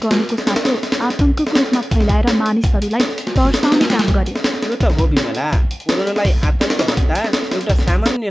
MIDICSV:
0, 0, Header, 1, 2, 480
1, 0, Start_track
1, 0, Tempo, 361446
1, 1582, Time_signature, 4, 2, 24, 8
1, 10844, End_track
2, 0, Start_track
2, 0, Title_t, "Drums"
2, 25, Note_on_c, 9, 42, 46
2, 144, Note_off_c, 9, 42, 0
2, 144, Note_on_c, 9, 38, 121
2, 144, Note_on_c, 9, 42, 91
2, 267, Note_off_c, 9, 38, 0
2, 267, Note_on_c, 9, 38, 35
2, 277, Note_off_c, 9, 42, 0
2, 385, Note_on_c, 9, 42, 71
2, 400, Note_off_c, 9, 38, 0
2, 507, Note_on_c, 9, 38, 58
2, 518, Note_off_c, 9, 42, 0
2, 624, Note_off_c, 9, 38, 0
2, 624, Note_on_c, 9, 38, 109
2, 624, Note_on_c, 9, 42, 82
2, 745, Note_off_c, 9, 38, 0
2, 745, Note_off_c, 9, 42, 0
2, 745, Note_on_c, 9, 38, 112
2, 745, Note_on_c, 9, 42, 81
2, 865, Note_off_c, 9, 38, 0
2, 865, Note_off_c, 9, 42, 0
2, 865, Note_on_c, 9, 38, 114
2, 865, Note_on_c, 9, 42, 86
2, 987, Note_off_c, 9, 38, 0
2, 987, Note_on_c, 9, 38, 36
2, 998, Note_off_c, 9, 42, 0
2, 1104, Note_off_c, 9, 38, 0
2, 1104, Note_on_c, 9, 38, 54
2, 1104, Note_on_c, 9, 42, 65
2, 1223, Note_off_c, 9, 38, 0
2, 1223, Note_off_c, 9, 42, 0
2, 1223, Note_on_c, 9, 38, 103
2, 1223, Note_on_c, 9, 42, 81
2, 1345, Note_off_c, 9, 38, 0
2, 1345, Note_on_c, 9, 38, 35
2, 1356, Note_off_c, 9, 42, 0
2, 1465, Note_off_c, 9, 38, 0
2, 1465, Note_on_c, 9, 38, 53
2, 1465, Note_on_c, 9, 42, 63
2, 1582, Note_on_c, 9, 36, 111
2, 1584, Note_off_c, 9, 42, 0
2, 1584, Note_on_c, 9, 42, 87
2, 1598, Note_off_c, 9, 38, 0
2, 1715, Note_off_c, 9, 36, 0
2, 1717, Note_off_c, 9, 42, 0
2, 1825, Note_on_c, 9, 42, 72
2, 1947, Note_on_c, 9, 38, 59
2, 1958, Note_off_c, 9, 42, 0
2, 2064, Note_off_c, 9, 38, 0
2, 2064, Note_on_c, 9, 38, 123
2, 2064, Note_on_c, 9, 42, 92
2, 2185, Note_off_c, 9, 38, 0
2, 2185, Note_on_c, 9, 38, 38
2, 2197, Note_off_c, 9, 42, 0
2, 2302, Note_off_c, 9, 38, 0
2, 2302, Note_on_c, 9, 38, 59
2, 2302, Note_on_c, 9, 42, 72
2, 2426, Note_off_c, 9, 42, 0
2, 2426, Note_on_c, 9, 42, 49
2, 2435, Note_off_c, 9, 38, 0
2, 2542, Note_on_c, 9, 36, 112
2, 2543, Note_off_c, 9, 42, 0
2, 2543, Note_on_c, 9, 42, 94
2, 2663, Note_on_c, 9, 38, 44
2, 2674, Note_off_c, 9, 36, 0
2, 2676, Note_off_c, 9, 42, 0
2, 2781, Note_on_c, 9, 36, 105
2, 2781, Note_on_c, 9, 42, 74
2, 2795, Note_off_c, 9, 38, 0
2, 2914, Note_off_c, 9, 36, 0
2, 2914, Note_off_c, 9, 42, 0
2, 3021, Note_on_c, 9, 38, 117
2, 3021, Note_on_c, 9, 42, 90
2, 3154, Note_off_c, 9, 38, 0
2, 3154, Note_off_c, 9, 42, 0
2, 3263, Note_on_c, 9, 42, 71
2, 3396, Note_off_c, 9, 42, 0
2, 3501, Note_on_c, 9, 36, 118
2, 3501, Note_on_c, 9, 42, 93
2, 3634, Note_off_c, 9, 36, 0
2, 3634, Note_off_c, 9, 42, 0
2, 3742, Note_on_c, 9, 42, 68
2, 3864, Note_off_c, 9, 42, 0
2, 3864, Note_on_c, 9, 42, 45
2, 3981, Note_off_c, 9, 42, 0
2, 3981, Note_on_c, 9, 38, 121
2, 3981, Note_on_c, 9, 42, 92
2, 4102, Note_off_c, 9, 38, 0
2, 4102, Note_on_c, 9, 38, 35
2, 4114, Note_off_c, 9, 42, 0
2, 4222, Note_on_c, 9, 42, 73
2, 4235, Note_off_c, 9, 38, 0
2, 4342, Note_on_c, 9, 38, 55
2, 4355, Note_off_c, 9, 42, 0
2, 4459, Note_on_c, 9, 36, 114
2, 4459, Note_on_c, 9, 46, 83
2, 4475, Note_off_c, 9, 38, 0
2, 4581, Note_on_c, 9, 38, 43
2, 4592, Note_off_c, 9, 36, 0
2, 4592, Note_off_c, 9, 46, 0
2, 4699, Note_off_c, 9, 38, 0
2, 4699, Note_on_c, 9, 38, 114
2, 4699, Note_on_c, 9, 42, 82
2, 4821, Note_off_c, 9, 38, 0
2, 4821, Note_off_c, 9, 42, 0
2, 4821, Note_on_c, 9, 38, 115
2, 4821, Note_on_c, 9, 42, 82
2, 4941, Note_off_c, 9, 38, 0
2, 4941, Note_off_c, 9, 42, 0
2, 4941, Note_on_c, 9, 38, 105
2, 4941, Note_on_c, 9, 42, 82
2, 5060, Note_off_c, 9, 38, 0
2, 5060, Note_off_c, 9, 42, 0
2, 5060, Note_on_c, 9, 38, 110
2, 5060, Note_on_c, 9, 42, 77
2, 5179, Note_off_c, 9, 38, 0
2, 5179, Note_off_c, 9, 42, 0
2, 5179, Note_on_c, 9, 38, 106
2, 5179, Note_on_c, 9, 42, 79
2, 5302, Note_off_c, 9, 38, 0
2, 5302, Note_off_c, 9, 42, 0
2, 5302, Note_on_c, 9, 38, 104
2, 5302, Note_on_c, 9, 42, 79
2, 5420, Note_on_c, 9, 36, 115
2, 5421, Note_off_c, 9, 42, 0
2, 5421, Note_on_c, 9, 42, 92
2, 5435, Note_off_c, 9, 38, 0
2, 5553, Note_off_c, 9, 36, 0
2, 5554, Note_off_c, 9, 42, 0
2, 5663, Note_on_c, 9, 42, 71
2, 5784, Note_on_c, 9, 38, 56
2, 5795, Note_off_c, 9, 42, 0
2, 5902, Note_off_c, 9, 38, 0
2, 5902, Note_on_c, 9, 38, 125
2, 5902, Note_on_c, 9, 42, 89
2, 6025, Note_off_c, 9, 38, 0
2, 6025, Note_on_c, 9, 38, 37
2, 6034, Note_off_c, 9, 42, 0
2, 6142, Note_off_c, 9, 38, 0
2, 6142, Note_on_c, 9, 38, 60
2, 6142, Note_on_c, 9, 42, 71
2, 6266, Note_off_c, 9, 42, 0
2, 6266, Note_on_c, 9, 42, 46
2, 6275, Note_off_c, 9, 38, 0
2, 6381, Note_on_c, 9, 36, 116
2, 6383, Note_off_c, 9, 42, 0
2, 6383, Note_on_c, 9, 42, 91
2, 6503, Note_on_c, 9, 38, 44
2, 6514, Note_off_c, 9, 36, 0
2, 6516, Note_off_c, 9, 42, 0
2, 6620, Note_on_c, 9, 36, 101
2, 6624, Note_on_c, 9, 42, 73
2, 6636, Note_off_c, 9, 38, 0
2, 6753, Note_off_c, 9, 36, 0
2, 6756, Note_off_c, 9, 42, 0
2, 6861, Note_on_c, 9, 38, 124
2, 6861, Note_on_c, 9, 42, 91
2, 6994, Note_off_c, 9, 38, 0
2, 6994, Note_off_c, 9, 42, 0
2, 7100, Note_on_c, 9, 42, 71
2, 7233, Note_off_c, 9, 42, 0
2, 7339, Note_on_c, 9, 36, 118
2, 7340, Note_on_c, 9, 42, 95
2, 7472, Note_off_c, 9, 36, 0
2, 7473, Note_off_c, 9, 42, 0
2, 7580, Note_on_c, 9, 42, 68
2, 7703, Note_off_c, 9, 42, 0
2, 7703, Note_on_c, 9, 42, 45
2, 7819, Note_off_c, 9, 42, 0
2, 7819, Note_on_c, 9, 38, 126
2, 7819, Note_on_c, 9, 42, 92
2, 7941, Note_off_c, 9, 38, 0
2, 7941, Note_on_c, 9, 38, 39
2, 7952, Note_off_c, 9, 42, 0
2, 8061, Note_on_c, 9, 42, 70
2, 8073, Note_off_c, 9, 38, 0
2, 8182, Note_on_c, 9, 38, 55
2, 8194, Note_off_c, 9, 42, 0
2, 8299, Note_on_c, 9, 36, 113
2, 8300, Note_on_c, 9, 46, 85
2, 8314, Note_off_c, 9, 38, 0
2, 8432, Note_off_c, 9, 36, 0
2, 8433, Note_off_c, 9, 46, 0
2, 8538, Note_on_c, 9, 36, 100
2, 8539, Note_on_c, 9, 42, 73
2, 8671, Note_off_c, 9, 36, 0
2, 8672, Note_off_c, 9, 42, 0
2, 8779, Note_on_c, 9, 38, 108
2, 8779, Note_on_c, 9, 42, 80
2, 8899, Note_off_c, 9, 38, 0
2, 8899, Note_off_c, 9, 42, 0
2, 8899, Note_on_c, 9, 38, 100
2, 8899, Note_on_c, 9, 42, 81
2, 9020, Note_off_c, 9, 38, 0
2, 9020, Note_off_c, 9, 42, 0
2, 9020, Note_on_c, 9, 38, 105
2, 9020, Note_on_c, 9, 42, 79
2, 9141, Note_off_c, 9, 38, 0
2, 9141, Note_off_c, 9, 42, 0
2, 9141, Note_on_c, 9, 38, 108
2, 9141, Note_on_c, 9, 42, 77
2, 9259, Note_off_c, 9, 42, 0
2, 9259, Note_on_c, 9, 36, 113
2, 9259, Note_on_c, 9, 42, 95
2, 9273, Note_off_c, 9, 38, 0
2, 9391, Note_off_c, 9, 36, 0
2, 9392, Note_off_c, 9, 42, 0
2, 9499, Note_on_c, 9, 42, 72
2, 9619, Note_on_c, 9, 38, 55
2, 9632, Note_off_c, 9, 42, 0
2, 9738, Note_off_c, 9, 38, 0
2, 9738, Note_on_c, 9, 38, 122
2, 9738, Note_on_c, 9, 42, 94
2, 9862, Note_off_c, 9, 38, 0
2, 9862, Note_on_c, 9, 38, 38
2, 9870, Note_off_c, 9, 42, 0
2, 9980, Note_off_c, 9, 38, 0
2, 9980, Note_on_c, 9, 38, 61
2, 9980, Note_on_c, 9, 42, 73
2, 10103, Note_off_c, 9, 42, 0
2, 10103, Note_on_c, 9, 42, 46
2, 10112, Note_off_c, 9, 38, 0
2, 10219, Note_off_c, 9, 42, 0
2, 10219, Note_on_c, 9, 36, 119
2, 10219, Note_on_c, 9, 42, 95
2, 10340, Note_on_c, 9, 38, 41
2, 10352, Note_off_c, 9, 36, 0
2, 10352, Note_off_c, 9, 42, 0
2, 10459, Note_on_c, 9, 36, 102
2, 10461, Note_on_c, 9, 42, 71
2, 10473, Note_off_c, 9, 38, 0
2, 10592, Note_off_c, 9, 36, 0
2, 10594, Note_off_c, 9, 42, 0
2, 10700, Note_on_c, 9, 38, 119
2, 10700, Note_on_c, 9, 42, 95
2, 10833, Note_off_c, 9, 38, 0
2, 10833, Note_off_c, 9, 42, 0
2, 10844, End_track
0, 0, End_of_file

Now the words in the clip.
गर्नुको साटो आतंकको रूपमा फैलाएर मानिसहरूलाई तर्साउने काम गर्यो। त्यो त हो बिमला कोरोनालाई आतंक भन्दा एउटा सामान्य